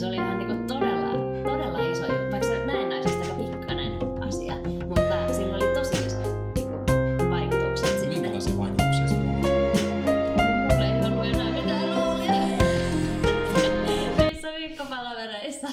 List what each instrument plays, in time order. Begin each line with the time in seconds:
Already playing: upright bass A#1, upright piano A#3
0.18 upright piano A#3, grand piano F4
0.49 upright piano A#3
0.81 upright piano A#3, grand piano G4
1.12 upright bass C2, upright piano C4
1.45 upright piano C4, grand piano G#4
1.77 upright bass C2, upright piano C4, grand piano A#4
2.08 upright bass C2, upright piano C4, grand piano C5
2.41 upright piano C4, grand piano A#4
2.73 upright piano C4, grand piano G4
3.04 upright bass F1, upright piano F3, grand piano G#4, snare
3.22 snare
3.38 upright piano C4
3.52 high tom
3.68 upright bass F1, upright piano F4, high tom
4.01 upright piano C4, mid tom
4.16 mid tom
4.32 upright piano F4
4.49 floor tom
4.64 upright piano F3, floor tom
4.80 floor tom
4.96 upright bass F1, upright piano F3, grand piano D#5, kick, crash
5.28 upright piano C4, closed hi-hat
5.60 upright piano G#4, grand piano C5, closed hi-hat
5.92 upright bass G#1, upright piano C4, snare, closed hi-hat
6.24 upright piano G#4, closed hi-hat
6.56 upright bass G1, upright piano C4, kick, closed hi-hat
6.88 upright bass C2, upright piano C3, grand piano C5, kick, closed hi-hat
7.19 upright piano F3, grand piano G#4, closed hi-hat
7.51 upright piano G4, grand piano A#4, closed hi-hat
7.83 upright bass D#2, upright piano G3, grand piano C5, snare, closed hi-hat
8.15 upright piano F4, closed hi-hat
8.46 upright bass G#1, upright piano G3, kick, closed hi-hat
8.78 upright bass C#2, upright piano C#3, string section G#3 C#4 F4 A#4 F5, grand piano F5, kick, closed hi-hat
9.11 upright piano G#3, closed hi-hat
9.42 upright piano F4, grand piano C#5, snare, closed hi-hat
9.73 upright bass F2, upright piano G#3, snare, closed hi-hat
10.05 upright piano C#4, grand piano D#5, closed hi-hat
10.35 upright bass G1, upright piano G#3, grand piano F5, kick, closed hi-hat
10.68 upright bass C2, upright piano C3, string section G3 C4 E4 C5 E5, grand piano E5, kick, closed hi-hat
10.99 upright piano G3, closed hi-hat
11.31 upright piano E4, kick, closed hi-hat
11.64 upright piano G3
11.96 upright piano C4 E5
12.28 upright piano G3 G5
12.59 upright bass F1, string section C3 F3 G#3 D#4 F4, upright piano F3, grand piano C5, kick, crash
12.92 upright piano D#4, ride
13.23 upright piano G#4, grand piano A#4, kick, snare, ride
13.55 upright piano D#4, grand piano C5, snare, ride
13.87 upright piano G#4, ride
14.18 upright bass G1, upright piano D#4, grand piano D#5, kick, ride